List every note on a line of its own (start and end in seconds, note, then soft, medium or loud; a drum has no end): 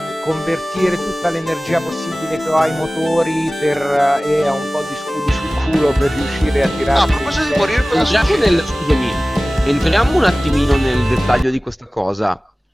0.00 1.66 D4 medium
0.00 1.65 G4 medium
0.00 8.86 A4 medium
0.00 0.33 E5 loud
0.07 0.30 D4 soft
0.07 0.31 G4 medium
0.07 0.30 A4 medium
0.30 0.53 G3 medium
0.30 0.54 D4 medium
0.30 0.53 G4 medium
0.30 0.51 A4 medium
0.30 0.77 D5 medium
0.52 0.75 D4 soft
0.52 0.75 G4 soft
0.52 0.76 A4 medium
0.75 0.98 D3 medium
0.75 0.99 G3 medium
0.75 0.99 D4 medium
0.75 0.98 G4 medium
0.75 0.97 A4 medium
0.75 1.41 D5 loud
0.98 1.21 D4 soft
0.98 1.22 G4 medium
0.98 1.21 A4 medium
1.21 1.44 G3 medium
1.21 1.45 D4 medium
1.21 1.44 G4 medium
1.21 1.43 A4 medium
1.44 1.67 D4 soft
1.44 1.67 G4 medium
1.44 1.67 A4 medium
1.44 1.95 C5 loud
1.65 1.89 C3 medium
1.65 1.90 E3 medium
1.65 1.90 G3 medium
1.65 3.45 C4 medium
1.65 1.89 C4 medium
1.65 3.46 E4 medium
1.65 1.88 E4 medium
1.65 1.87 A4 medium
1.88 2.10 G3 medium
1.88 2.11 C4 medium
1.88 2.12 E4 medium
1.88 2.12 A4 medium
1.94 2.15 D5 loud
2.11 2.34 G3 medium
2.11 2.34 C4 medium
2.11 2.34 E4 medium
2.11 2.32 A4 medium
2.11 2.35 E5 loud
2.34 2.57 G3 soft
2.34 2.56 C4 soft
2.34 2.57 E4 medium
2.34 2.57 A4 medium
2.38 2.58 E5 loud
2.57 2.80 C3 medium
2.57 2.80 E3 medium
2.57 2.80 G3 medium
2.57 2.80 C4 medium
2.57 2.79 E4 medium
2.57 2.78 A4 medium
2.57 2.85 F#5 loud
2.79 3.00 G3 soft
2.79 3.01 C4 soft
2.79 3.02 E4 medium
2.79 3.02 A4 medium
2.84 3.09 G5 loud
3.02 3.25 G3 medium
3.02 3.25 C4 medium
3.02 3.25 E4 medium
3.02 3.24 A4 medium
3.07 3.50 A5 loud
3.25 3.45 G3 soft
3.25 3.47 C4 soft
3.25 3.48 E4 soft
3.25 3.48 A4 medium
3.47 3.70 G3 medium
3.47 5.27 G3 medium
3.47 5.26 D4 medium
3.47 3.71 D4 medium
3.47 3.70 G4 medium
3.47 3.69 A4 medium
3.52 3.76 G5 loud
3.70 3.93 D4 soft
3.70 3.94 G4 soft
3.70 3.93 A4 medium
3.75 3.95 F#5 loud
3.93 4.16 G3 medium
3.93 4.16 D4 medium
3.93 4.15 G4 medium
3.93 4.14 A4 medium
3.99 4.17 E5 medium
4.15 4.37 D4 soft
4.15 4.39 G4 medium
4.15 4.38 A4 medium
4.21 4.44 E5 medium
4.38 4.61 G3 medium
4.38 4.61 D4 medium
4.38 4.62 G4 medium
4.38 4.60 A4 medium
4.43 5.10 D5 loud
4.61 4.83 D4 soft
4.61 4.84 G4 soft
4.61 4.84 A4 medium
4.83 5.06 G3 medium
4.83 5.07 D4 medium
4.83 5.06 G4 medium
4.83 5.05 A4 medium
5.06 5.30 D4 soft
5.06 5.30 G4 soft
5.06 5.29 A4 medium
5.06 5.60 C5 loud
5.27 5.48 C2 loud
5.27 5.52 C3 medium
5.27 5.52 E3 medium
5.27 5.52 G3 medium
5.27 7.07 C4 medium
5.27 5.52 C4 medium
5.27 7.07 E4 medium
5.27 5.61 E4 medium
5.27 5.61 G4 medium
5.27 5.61 A4 medium
5.27 5.61 C5 loud
5.27 kick loud
5.27 crash medium
5.31 5.51 E4 medium
5.31 5.50 A4 medium
5.51 5.71 C2 medium
5.51 5.73 G3 soft
5.51 5.74 C4 medium
5.51 5.75 E4 medium
5.51 5.74 A4 medium
5.51 crash medium
5.72 5.93 C2 medium
5.72 5.96 G3 medium
5.72 5.97 C4 medium
5.72 6.05 E4 medium
5.72 5.97 E4 medium
5.72 6.05 G4 medium
5.72 6.05 A4 medium
5.72 6.05 C5 medium
5.72 snare loud
5.72 crash medium
5.76 5.95 A4 medium
5.76 5.96 E5 medium
5.95 6.16 C2 loud
5.95 6.20 C4 soft
5.95 6.20 E4 medium
5.95 6.19 A4 medium
5.95 kick medium
5.95 crash medium
6.00 6.19 G3 soft
6.00 6.47 F#5 loud
6.18 6.39 C2 medium
6.18 6.42 C3 medium
6.18 6.42 E3 medium
6.18 6.42 G3 medium
6.18 6.42 C4 medium
6.18 6.34 E4 medium
6.18 6.41 E4 medium
6.18 6.34 G4 medium
6.18 6.34 A4 medium
6.18 6.40 A4 medium
6.18 6.35 C5 medium
6.18 crash medium
6.41 6.61 C2 medium
6.41 6.63 G3 soft
6.41 6.65 C4 soft
6.41 6.57 E4 medium
6.41 6.65 E4 medium
6.41 6.57 G4 medium
6.41 6.64 A4 medium
6.41 6.58 A4 medium
6.41 6.57 C5 medium
6.41 kick medium
6.41 crash medium
6.45 6.68 G5 loud
6.63 6.84 C2 medium
6.63 6.87 G3 medium
6.63 6.88 C4 medium
6.63 6.96 E4 medium
6.63 6.87 E4 medium
6.63 6.96 G4 medium
6.63 6.96 A4 medium
6.63 6.86 A4 medium
6.63 6.96 C5 medium
6.63 6.88 E5 loud
6.63 snare loud
6.63 crash medium
6.86 7.06 C2 medium
6.86 7.11 C4 medium
6.86 7.10 E4 soft
6.86 7.10 A4 medium
6.86 7.09 E5 loud
6.86 crash medium
6.90 7.09 G3 soft
7.08 7.29 D2 loud
7.08 7.32 D3 medium
7.08 7.33 G3 medium
7.08 8.88 D4 medium
7.08 7.42 D4 loud
7.08 7.33 D4 medium
7.08 8.88 G4 medium
7.08 7.41 G4 medium
7.08 7.32 G4 medium
7.08 7.42 A4 medium
7.08 7.31 A4 medium
7.08 7.42 D5 loud
7.08 7.53 E5 medium
7.08 kick loud
7.08 crash medium
7.32 7.52 D2 medium
7.32 7.55 D4 soft
7.32 7.55 G4 medium
7.32 7.55 A4 medium
7.32 crash medium
7.55 7.75 D2 medium
7.55 7.78 G3 medium
7.55 7.87 D4 medium
7.55 7.78 D4 medium
7.55 7.87 G4 medium
7.55 7.78 G4 medium
7.55 7.87 A4 medium
7.55 7.77 A4 medium
7.55 7.87 D5 medium
7.55 7.98 D5 medium
7.55 snare loud
7.55 crash medium
7.77 7.97 D2 medium
7.77 8.00 D4 soft
7.77 8.00 G4 soft
7.77 8.00 A4 medium
7.77 kick medium
7.77 crash medium
8.00 8.20 D2 loud
8.00 8.23 D3 medium
8.00 8.23 G3 medium
8.00 8.23 D4 medium
8.00 8.16 D4 medium
8.00 8.16 G4 medium
8.00 8.22 G4 medium
8.00 8.16 A4 medium
8.00 8.21 A4 medium
8.00 8.16 D5 medium
8.00 8.72 D5 loud
8.00 crash medium
8.22 8.42 D2 medium
8.22 8.39 D4 medium
8.22 8.45 D4 soft
8.22 8.39 G4 medium
8.22 8.46 G4 medium
8.22 8.45 A4 medium
8.22 8.38 A4 medium
8.22 8.39 B4 medium
8.22 kick medium
8.22 crash medium
8.45 8.65 D2 medium
8.45 8.68 G3 medium
8.45 8.68 D4 medium
8.45 8.77 D4 medium
8.45 8.77 G4 medium
8.45 8.68 G4 medium
8.45 8.77 A4 medium
8.45 8.66 A4 medium
8.45 8.77 D5 medium
8.45 snare loud
8.45 crash medium
8.68 8.88 D2 medium
8.68 8.91 D4 soft
8.68 8.91 G4 medium
8.68 8.90 A4 medium
8.68 9.40 C5 loud
8.68 crash medium
8.89 9.10 C2 loud
8.89 9.13 C3 medium
8.89 9.13 E3 medium
8.89 9.14 G3 medium
8.89 10.70 C4 medium
8.89 9.13 C4 medium
8.89 10.69 E4 medium
8.89 9.22 E4 loud
8.89 9.13 E4 medium
8.89 9.22 G4 medium
8.89 11.42 A4 medium
8.89 9.22 A4 medium
8.89 9.11 A4 medium
8.89 9.22 C5 loud
8.89 kick loud
8.89 crash medium
9.12 9.33 C2 medium
9.12 9.34 G3 soft
9.12 9.35 C4 medium
9.12 9.36 E4 medium
9.12 9.35 A4 medium
9.12 crash medium
9.35 9.55 C2 loud
9.35 9.58 G3 medium
9.35 9.58 C4 medium
9.35 9.67 E4 medium
9.35 9.58 E4 medium
9.35 9.67 G4 medium
9.35 9.68 A4 medium
9.35 9.57 A4 medium
9.35 9.67 C5 medium
9.35 9.85 E5 medium
9.35 snare loud
9.35 crash medium
9.57 9.78 C2 medium
9.57 9.79 G3 soft
9.57 9.80 C4 soft
9.57 9.80 E4 medium
9.57 9.81 A4 medium
9.57 kick medium
9.57 crash medium
9.80 10.00 C2 loud
9.80 10.03 C3 medium
9.80 10.03 E3 medium
9.80 10.03 G3 medium
9.80 10.03 C4 medium
9.80 10.02 E4 medium
9.80 9.97 E4 medium
9.80 9.97 G4 medium
9.80 9.97 A4 medium
9.80 10.01 A4 medium
9.80 9.97 C5 medium
9.80 10.27 F#5 loud
9.80 crash medium
10.02 10.23 C2 loud
10.02 10.24 G3 soft
10.02 10.25 C4 soft
10.02 10.26 E4 medium
10.02 10.20 E4 medium
10.02 10.20 G4 medium
10.02 10.25 A4 medium
10.02 10.20 A4 medium
10.02 10.19 B4 medium
10.02 kick medium
10.02 crash medium
10.26 10.46 C2 medium
10.26 10.49 G3 medium
10.26 10.48 C4 medium
10.26 10.58 E4 medium
10.26 10.47 E4 medium
10.26 10.58 G4 medium
10.26 10.58 A4 medium
10.26 10.46 A4 medium
10.26 10.58 C5 medium
10.26 10.48 E5 loud
10.26 snare loud
10.26 crash medium
10.48 10.69 F#1 medium
10.48 10.69 G3 soft
10.48 10.71 C4 medium
10.48 10.71 E4 medium
10.48 10.71 A4 medium
10.48 crash medium
10.52 10.98 D5 loud
10.70 10.91 G1 loud
10.70 10.94 G3 medium
10.70 11.42 G3 medium
10.70 11.42 A3 medium
10.70 10.94 D4 medium
10.70 11.04 D4 loud
10.70 11.42 D4 medium
10.70 10.94 G4 medium
10.70 11.04 G4 medium
10.70 10.92 A4 medium
10.70 11.04 A4 medium
10.70 11.03 D5 loud
10.70 kick loud
10.70 crash medium
10.94 11.14 G1 medium
10.94 11.16 D4 soft
10.94 11.16 G4 medium
10.94 11.17 A4 medium
10.94 11.18 C5 medium
10.94 crash medium
11.16 11.36 G1 medium
11.16 11.39 G3 medium
11.16 11.40 D4 medium
11.16 11.42 D4 medium
11.16 11.42 G4 medium
11.16 11.38 G4 medium
11.16 11.42 A4 medium
11.16 11.36 A4 medium
11.16 11.42 C5 medium
11.16 11.42 D5 medium
11.16 snare loud
11.16 crash medium
11.38 11.42 G1 medium
11.38 11.42 G4 soft
11.38 11.42 A4 medium
11.38 kick medium
11.38 crash medium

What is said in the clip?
convertire tutta l'energia possibile che ho ai motori per, e a un po' di scudi sul culo per riuscire a tirare. Ah, a proposito di morire, cosa Entriamo succede? nel, scusami, entriamo un attimino nel dettaglio di questa cosa.